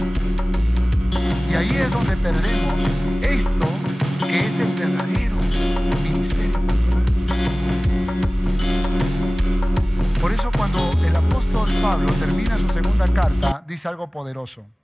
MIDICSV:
0, 0, Header, 1, 5, 480
1, 0, Start_track
1, 0, Key_signature, -6, "minor"
1, 0, Tempo, 769231
1, 1300, Time_signature, 4, 2, 24, 8
1, 8435, End_track
2, 0, Start_track
2, 0, Title_t, "Clean electric guitar"
2, 0, Program_c, 0, 27
2, 0, Note_on_c, 0, 54, 84
2, 0, Note_on_c, 0, 61, 77
2, 0, Note_on_c, 0, 65, 84
2, 680, Note_off_c, 0, 54, 0
2, 687, Note_off_c, 0, 61, 0
2, 693, Note_off_c, 0, 65, 0
2, 700, Note_on_c, 0, 54, 90
2, 715, Note_on_c, 0, 61, 81
2, 725, Note_on_c, 0, 65, 102
2, 1506, Note_off_c, 0, 54, 0
2, 1513, Note_off_c, 0, 61, 0
2, 1518, Note_off_c, 0, 65, 0
2, 1522, Note_on_c, 0, 54, 82
2, 1536, Note_on_c, 0, 61, 71
2, 1547, Note_on_c, 0, 65, 89
2, 2598, Note_off_c, 0, 54, 0
2, 2605, Note_off_c, 0, 61, 0
2, 2610, Note_off_c, 0, 65, 0
2, 2621, Note_on_c, 0, 54, 90
2, 2633, Note_on_c, 0, 61, 81
2, 2647, Note_on_c, 0, 65, 96
2, 3426, Note_off_c, 0, 54, 0
2, 3432, Note_off_c, 0, 61, 0
2, 3439, Note_off_c, 0, 65, 0
2, 3442, Note_on_c, 0, 54, 83
2, 3457, Note_on_c, 0, 61, 74
2, 3468, Note_on_c, 0, 65, 92
2, 4518, Note_off_c, 0, 54, 0
2, 4525, Note_off_c, 0, 61, 0
2, 4531, Note_off_c, 0, 65, 0
2, 4545, Note_on_c, 0, 54, 92
2, 4559, Note_on_c, 0, 61, 87
2, 4573, Note_on_c, 0, 65, 102
2, 5348, Note_off_c, 0, 54, 0
2, 5355, Note_off_c, 0, 61, 0
2, 5362, Note_off_c, 0, 65, 0
2, 5363, Note_on_c, 0, 54, 85
2, 5377, Note_on_c, 0, 61, 78
2, 5389, Note_on_c, 0, 65, 92
2, 6438, Note_off_c, 0, 54, 0
2, 6445, Note_off_c, 0, 61, 0
2, 6451, Note_off_c, 0, 65, 0
2, 6704, Note_on_c, 0, 54, 62
2, 6715, Note_on_c, 0, 61, 57
2, 6729, Note_on_c, 0, 68, 72
2, 7268, Note_off_c, 0, 54, 0
2, 7273, Note_off_c, 0, 61, 0
2, 7281, Note_off_c, 0, 68, 0
2, 7281, Note_on_c, 0, 54, 79
2, 7293, Note_on_c, 0, 61, 73
2, 7307, Note_on_c, 0, 65, 86
2, 8357, Note_off_c, 0, 54, 0
2, 8363, Note_off_c, 0, 61, 0
2, 8370, Note_off_c, 0, 65, 0
2, 8379, Note_on_c, 0, 54, 90
2, 8394, Note_on_c, 0, 61, 88
2, 8405, Note_on_c, 0, 65, 102
2, 8435, Note_off_c, 0, 54, 0
2, 8435, Note_off_c, 0, 61, 0
2, 8435, Note_off_c, 0, 65, 0
2, 8435, End_track
3, 0, Start_track
3, 0, Title_t, "808-style bass"
3, 0, Program_c, 1, 38
3, 0, Note_on_c, 1, 27, 91
3, 79, Note_off_c, 1, 27, 0
3, 97, Note_on_c, 1, 27, 87
3, 338, Note_on_c, 1, 34, 105
3, 347, Note_off_c, 1, 27, 0
3, 1280, Note_off_c, 1, 34, 0
3, 1296, Note_on_c, 1, 27, 89
3, 1999, Note_off_c, 1, 27, 0
3, 2018, Note_on_c, 1, 27, 84
3, 2235, Note_off_c, 1, 27, 0
3, 3218, Note_on_c, 1, 27, 93
3, 3920, Note_off_c, 1, 27, 0
3, 3939, Note_on_c, 1, 27, 84
3, 4177, Note_on_c, 1, 34, 104
3, 4187, Note_off_c, 1, 27, 0
3, 5119, Note_off_c, 1, 34, 0
3, 5134, Note_on_c, 1, 27, 93
3, 5838, Note_off_c, 1, 27, 0
3, 5856, Note_on_c, 1, 27, 89
3, 6074, Note_off_c, 1, 27, 0
3, 6097, Note_on_c, 1, 27, 97
3, 6579, Note_on_c, 1, 30, 92
3, 6588, Note_off_c, 1, 27, 0
3, 6795, Note_off_c, 1, 30, 0
3, 6820, Note_on_c, 1, 39, 80
3, 7036, Note_off_c, 1, 39, 0
3, 7056, Note_on_c, 1, 27, 93
3, 7759, Note_off_c, 1, 27, 0
3, 7777, Note_on_c, 1, 27, 88
3, 8022, Note_on_c, 1, 34, 110
3, 8031, Note_off_c, 1, 27, 0
3, 8435, Note_off_c, 1, 34, 0
3, 8435, End_track
4, 0, Start_track
4, 0, Title_t, "Darbuka"
4, 11, Note_on_c, 9, 63, 39
4, 74, Note_off_c, 9, 63, 0
4, 243, Note_on_c, 9, 63, 69
4, 305, Note_off_c, 9, 63, 0
4, 337, Note_on_c, 9, 63, 58
4, 400, Note_off_c, 9, 63, 0
4, 479, Note_on_c, 9, 63, 33
4, 541, Note_off_c, 9, 63, 0
4, 721, Note_on_c, 9, 63, 77
4, 784, Note_off_c, 9, 63, 0
4, 827, Note_on_c, 9, 63, 61
4, 889, Note_off_c, 9, 63, 0
4, 960, Note_on_c, 9, 63, 32
4, 1022, Note_off_c, 9, 63, 0
4, 1197, Note_on_c, 9, 63, 69
4, 1260, Note_off_c, 9, 63, 0
4, 1297, Note_on_c, 9, 63, 69
4, 1360, Note_off_c, 9, 63, 0
4, 1439, Note_on_c, 9, 63, 35
4, 1501, Note_off_c, 9, 63, 0
4, 1680, Note_on_c, 9, 63, 72
4, 1742, Note_off_c, 9, 63, 0
4, 1776, Note_on_c, 9, 63, 65
4, 1838, Note_off_c, 9, 63, 0
4, 1920, Note_on_c, 9, 63, 36
4, 1982, Note_off_c, 9, 63, 0
4, 2159, Note_on_c, 9, 63, 61
4, 2221, Note_off_c, 9, 63, 0
4, 2262, Note_on_c, 9, 63, 59
4, 2325, Note_off_c, 9, 63, 0
4, 2397, Note_on_c, 9, 63, 41
4, 2459, Note_off_c, 9, 63, 0
4, 2635, Note_on_c, 9, 63, 81
4, 2697, Note_off_c, 9, 63, 0
4, 2738, Note_on_c, 9, 63, 59
4, 2801, Note_off_c, 9, 63, 0
4, 2884, Note_on_c, 9, 63, 41
4, 2946, Note_off_c, 9, 63, 0
4, 3117, Note_on_c, 9, 63, 80
4, 3179, Note_off_c, 9, 63, 0
4, 3219, Note_on_c, 9, 63, 69
4, 3281, Note_off_c, 9, 63, 0
4, 3355, Note_on_c, 9, 63, 35
4, 3417, Note_off_c, 9, 63, 0
4, 3596, Note_on_c, 9, 63, 74
4, 3658, Note_off_c, 9, 63, 0
4, 3694, Note_on_c, 9, 63, 62
4, 3756, Note_off_c, 9, 63, 0
4, 3833, Note_on_c, 9, 63, 37
4, 3895, Note_off_c, 9, 63, 0
4, 4084, Note_on_c, 9, 63, 66
4, 4147, Note_off_c, 9, 63, 0
4, 4172, Note_on_c, 9, 63, 61
4, 4234, Note_off_c, 9, 63, 0
4, 4316, Note_on_c, 9, 63, 40
4, 4378, Note_off_c, 9, 63, 0
4, 4561, Note_on_c, 9, 63, 83
4, 4623, Note_off_c, 9, 63, 0
4, 4658, Note_on_c, 9, 63, 69
4, 4721, Note_off_c, 9, 63, 0
4, 4803, Note_on_c, 9, 63, 36
4, 4865, Note_off_c, 9, 63, 0
4, 5044, Note_on_c, 9, 63, 67
4, 5106, Note_off_c, 9, 63, 0
4, 5138, Note_on_c, 9, 63, 71
4, 5201, Note_off_c, 9, 63, 0
4, 5277, Note_on_c, 9, 63, 38
4, 5340, Note_off_c, 9, 63, 0
4, 5519, Note_on_c, 9, 63, 76
4, 5581, Note_off_c, 9, 63, 0
4, 5619, Note_on_c, 9, 63, 65
4, 5681, Note_off_c, 9, 63, 0
4, 5758, Note_on_c, 9, 63, 37
4, 5821, Note_off_c, 9, 63, 0
4, 6005, Note_on_c, 9, 63, 61
4, 6068, Note_off_c, 9, 63, 0
4, 6096, Note_on_c, 9, 63, 71
4, 6159, Note_off_c, 9, 63, 0
4, 6235, Note_on_c, 9, 63, 39
4, 6297, Note_off_c, 9, 63, 0
4, 6483, Note_on_c, 9, 63, 83
4, 6545, Note_off_c, 9, 63, 0
4, 6579, Note_on_c, 9, 63, 59
4, 6641, Note_off_c, 9, 63, 0
4, 6720, Note_on_c, 9, 63, 42
4, 6782, Note_off_c, 9, 63, 0
4, 6960, Note_on_c, 9, 63, 68
4, 7022, Note_off_c, 9, 63, 0
4, 7059, Note_on_c, 9, 63, 68
4, 7122, Note_off_c, 9, 63, 0
4, 7201, Note_on_c, 9, 63, 37
4, 7263, Note_off_c, 9, 63, 0
4, 7437, Note_on_c, 9, 63, 77
4, 7499, Note_off_c, 9, 63, 0
4, 7539, Note_on_c, 9, 63, 55
4, 7602, Note_off_c, 9, 63, 0
4, 7681, Note_on_c, 9, 63, 36
4, 7744, Note_off_c, 9, 63, 0
4, 7920, Note_on_c, 9, 63, 72
4, 7982, Note_off_c, 9, 63, 0
4, 8018, Note_on_c, 9, 63, 61
4, 8081, Note_off_c, 9, 63, 0
4, 8164, Note_on_c, 9, 63, 36
4, 8226, Note_off_c, 9, 63, 0
4, 8401, Note_on_c, 9, 63, 73
4, 8435, Note_off_c, 9, 63, 0
4, 8435, End_track
5, 0, Start_track
5, 0, Title_t, "Drums"
5, 94, Note_on_c, 9, 51, 63
5, 103, Note_on_c, 9, 38, 50
5, 157, Note_off_c, 9, 51, 0
5, 165, Note_off_c, 9, 38, 0
5, 236, Note_on_c, 9, 51, 36
5, 299, Note_off_c, 9, 51, 0
5, 336, Note_on_c, 9, 51, 75
5, 398, Note_off_c, 9, 51, 0
5, 477, Note_on_c, 9, 51, 42
5, 539, Note_off_c, 9, 51, 0
5, 575, Note_on_c, 9, 51, 62
5, 577, Note_on_c, 9, 36, 91
5, 637, Note_off_c, 9, 51, 0
5, 640, Note_off_c, 9, 36, 0
5, 717, Note_on_c, 9, 51, 41
5, 780, Note_off_c, 9, 51, 0
5, 813, Note_on_c, 9, 51, 76
5, 821, Note_on_c, 9, 38, 107
5, 875, Note_off_c, 9, 51, 0
5, 884, Note_off_c, 9, 38, 0
5, 963, Note_on_c, 9, 38, 49
5, 1026, Note_off_c, 9, 38, 0
5, 1055, Note_on_c, 9, 51, 58
5, 1064, Note_on_c, 9, 38, 81
5, 1117, Note_off_c, 9, 51, 0
5, 1126, Note_off_c, 9, 38, 0
5, 1128, Note_on_c, 9, 51, 58
5, 1137, Note_on_c, 9, 38, 86
5, 1191, Note_off_c, 9, 51, 0
5, 1199, Note_off_c, 9, 38, 0
5, 1200, Note_on_c, 9, 51, 58
5, 1208, Note_on_c, 9, 38, 80
5, 1250, Note_off_c, 9, 51, 0
5, 1250, Note_on_c, 9, 51, 57
5, 1259, Note_off_c, 9, 38, 0
5, 1259, Note_on_c, 9, 38, 81
5, 1297, Note_on_c, 9, 36, 102
5, 1298, Note_off_c, 9, 51, 0
5, 1298, Note_on_c, 9, 51, 83
5, 1322, Note_off_c, 9, 38, 0
5, 1360, Note_off_c, 9, 36, 0
5, 1360, Note_off_c, 9, 51, 0
5, 1450, Note_on_c, 9, 38, 41
5, 1513, Note_off_c, 9, 38, 0
5, 1543, Note_on_c, 9, 51, 65
5, 1605, Note_off_c, 9, 51, 0
5, 1684, Note_on_c, 9, 51, 41
5, 1746, Note_off_c, 9, 51, 0
5, 1779, Note_on_c, 9, 51, 82
5, 1788, Note_on_c, 9, 38, 103
5, 1841, Note_off_c, 9, 51, 0
5, 1850, Note_off_c, 9, 38, 0
5, 2022, Note_on_c, 9, 51, 63
5, 2084, Note_off_c, 9, 51, 0
5, 2256, Note_on_c, 9, 51, 75
5, 2265, Note_on_c, 9, 38, 96
5, 2319, Note_off_c, 9, 51, 0
5, 2327, Note_off_c, 9, 38, 0
5, 2408, Note_on_c, 9, 38, 45
5, 2470, Note_off_c, 9, 38, 0
5, 2495, Note_on_c, 9, 51, 79
5, 2504, Note_on_c, 9, 38, 99
5, 2557, Note_off_c, 9, 51, 0
5, 2566, Note_off_c, 9, 38, 0
5, 2636, Note_on_c, 9, 51, 38
5, 2698, Note_off_c, 9, 51, 0
5, 2737, Note_on_c, 9, 51, 77
5, 2746, Note_on_c, 9, 38, 109
5, 2799, Note_off_c, 9, 51, 0
5, 2808, Note_off_c, 9, 38, 0
5, 2885, Note_on_c, 9, 38, 48
5, 2947, Note_off_c, 9, 38, 0
5, 2977, Note_on_c, 9, 51, 67
5, 3039, Note_off_c, 9, 51, 0
5, 3116, Note_on_c, 9, 51, 39
5, 3178, Note_off_c, 9, 51, 0
5, 3213, Note_on_c, 9, 51, 77
5, 3216, Note_on_c, 9, 36, 94
5, 3276, Note_off_c, 9, 51, 0
5, 3278, Note_off_c, 9, 36, 0
5, 3367, Note_on_c, 9, 38, 41
5, 3430, Note_off_c, 9, 38, 0
5, 3456, Note_on_c, 9, 51, 64
5, 3519, Note_off_c, 9, 51, 0
5, 3595, Note_on_c, 9, 51, 41
5, 3658, Note_off_c, 9, 51, 0
5, 3692, Note_on_c, 9, 51, 84
5, 3700, Note_on_c, 9, 38, 107
5, 3754, Note_off_c, 9, 51, 0
5, 3763, Note_off_c, 9, 38, 0
5, 3838, Note_on_c, 9, 51, 39
5, 3900, Note_off_c, 9, 51, 0
5, 3932, Note_on_c, 9, 51, 59
5, 3940, Note_on_c, 9, 38, 51
5, 3994, Note_off_c, 9, 51, 0
5, 4003, Note_off_c, 9, 38, 0
5, 4076, Note_on_c, 9, 51, 38
5, 4139, Note_off_c, 9, 51, 0
5, 4177, Note_on_c, 9, 51, 84
5, 4239, Note_off_c, 9, 51, 0
5, 4316, Note_on_c, 9, 51, 40
5, 4378, Note_off_c, 9, 51, 0
5, 4412, Note_on_c, 9, 51, 64
5, 4415, Note_on_c, 9, 36, 87
5, 4475, Note_off_c, 9, 51, 0
5, 4478, Note_off_c, 9, 36, 0
5, 4553, Note_on_c, 9, 51, 42
5, 4616, Note_off_c, 9, 51, 0
5, 4650, Note_on_c, 9, 51, 80
5, 4659, Note_on_c, 9, 38, 113
5, 4713, Note_off_c, 9, 51, 0
5, 4721, Note_off_c, 9, 38, 0
5, 4800, Note_on_c, 9, 38, 56
5, 4863, Note_off_c, 9, 38, 0
5, 4891, Note_on_c, 9, 51, 67
5, 4895, Note_on_c, 9, 36, 91
5, 4953, Note_off_c, 9, 51, 0
5, 4957, Note_off_c, 9, 36, 0
5, 5133, Note_on_c, 9, 51, 78
5, 5135, Note_on_c, 9, 36, 103
5, 5195, Note_off_c, 9, 51, 0
5, 5198, Note_off_c, 9, 36, 0
5, 5282, Note_on_c, 9, 38, 43
5, 5345, Note_off_c, 9, 38, 0
5, 5374, Note_on_c, 9, 51, 70
5, 5437, Note_off_c, 9, 51, 0
5, 5516, Note_on_c, 9, 51, 42
5, 5578, Note_off_c, 9, 51, 0
5, 5615, Note_on_c, 9, 51, 88
5, 5623, Note_on_c, 9, 38, 116
5, 5677, Note_off_c, 9, 51, 0
5, 5686, Note_off_c, 9, 38, 0
5, 5856, Note_on_c, 9, 51, 60
5, 5919, Note_off_c, 9, 51, 0
5, 6093, Note_on_c, 9, 51, 80
5, 6096, Note_on_c, 9, 36, 99
5, 6155, Note_off_c, 9, 51, 0
5, 6158, Note_off_c, 9, 36, 0
5, 6245, Note_on_c, 9, 38, 44
5, 6307, Note_off_c, 9, 38, 0
5, 6334, Note_on_c, 9, 51, 68
5, 6343, Note_on_c, 9, 38, 46
5, 6396, Note_off_c, 9, 51, 0
5, 6405, Note_off_c, 9, 38, 0
5, 6473, Note_on_c, 9, 51, 39
5, 6536, Note_off_c, 9, 51, 0
5, 6572, Note_on_c, 9, 51, 86
5, 6581, Note_on_c, 9, 38, 111
5, 6635, Note_off_c, 9, 51, 0
5, 6643, Note_off_c, 9, 38, 0
5, 6726, Note_on_c, 9, 38, 50
5, 6788, Note_off_c, 9, 38, 0
5, 6815, Note_on_c, 9, 51, 66
5, 6877, Note_off_c, 9, 51, 0
5, 6956, Note_on_c, 9, 51, 41
5, 7019, Note_off_c, 9, 51, 0
5, 7055, Note_on_c, 9, 51, 81
5, 7056, Note_on_c, 9, 36, 97
5, 7118, Note_off_c, 9, 51, 0
5, 7119, Note_off_c, 9, 36, 0
5, 7203, Note_on_c, 9, 38, 44
5, 7266, Note_off_c, 9, 38, 0
5, 7298, Note_on_c, 9, 51, 69
5, 7361, Note_off_c, 9, 51, 0
5, 7439, Note_on_c, 9, 51, 39
5, 7501, Note_off_c, 9, 51, 0
5, 7536, Note_on_c, 9, 51, 91
5, 7544, Note_on_c, 9, 38, 114
5, 7598, Note_off_c, 9, 51, 0
5, 7607, Note_off_c, 9, 38, 0
5, 7677, Note_on_c, 9, 51, 39
5, 7739, Note_off_c, 9, 51, 0
5, 7774, Note_on_c, 9, 51, 61
5, 7783, Note_on_c, 9, 38, 52
5, 7837, Note_off_c, 9, 51, 0
5, 7845, Note_off_c, 9, 38, 0
5, 7916, Note_on_c, 9, 51, 38
5, 7979, Note_off_c, 9, 51, 0
5, 8011, Note_on_c, 9, 51, 78
5, 8073, Note_off_c, 9, 51, 0
5, 8152, Note_on_c, 9, 51, 41
5, 8215, Note_off_c, 9, 51, 0
5, 8251, Note_on_c, 9, 51, 68
5, 8254, Note_on_c, 9, 36, 84
5, 8313, Note_off_c, 9, 51, 0
5, 8317, Note_off_c, 9, 36, 0
5, 8394, Note_on_c, 9, 51, 43
5, 8435, Note_off_c, 9, 51, 0
5, 8435, End_track
0, 0, End_of_file